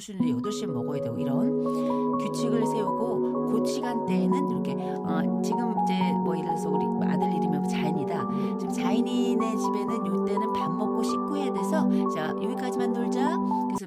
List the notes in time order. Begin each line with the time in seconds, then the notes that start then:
0.20 D#3 B3 C#4 G#4 B4 C#5 D#5 G#5
0.44 G#4 D#6
0.69 B4
0.93 C#5
1.17 B3
1.41 G#4
1.65 C#5 C#6
1.90 B5
2.13 B3 F#4 C#6
2.38 G#4
2.62 B4 A#5
2.87 C#5 B5
3.10 B3
3.35 G#4 C#6
3.59 C#5
3.83 A#5
4.07 F#3 A#3 F#4 G#4 A#4 F5 G#5
4.32 F#4 B5
4.56 G#4
4.80 F#5
5.04 F#3
5.28 F#4
5.52 F#5 A#5
5.77 G#5
6.01 F#3 A#5
6.25 F#4
6.49 G#4 G#5
6.74 F#5 A#5
6.98 F#3
7.22 F#4 G#5
7.46 F#5
7.94 G3 B3 G4 A4 B4 F#5 A5
8.19 G4 D6
8.43 A4
8.67 G5
8.91 G3
9.16 G4
9.40 G5 C#6
9.64 B5
9.88 G3 D6
10.12 G4
10.37 A4 B5
10.60 G5 C#6
10.85 G3
11.09 G4 D6
11.33 G5
11.58 B5
11.81 G3 G4 E5
12.06 G4 C#6
12.30 A4
12.55 G5
12.78 G3
13.02 G4
13.27 G5 B5
13.51 A5
13.75 B5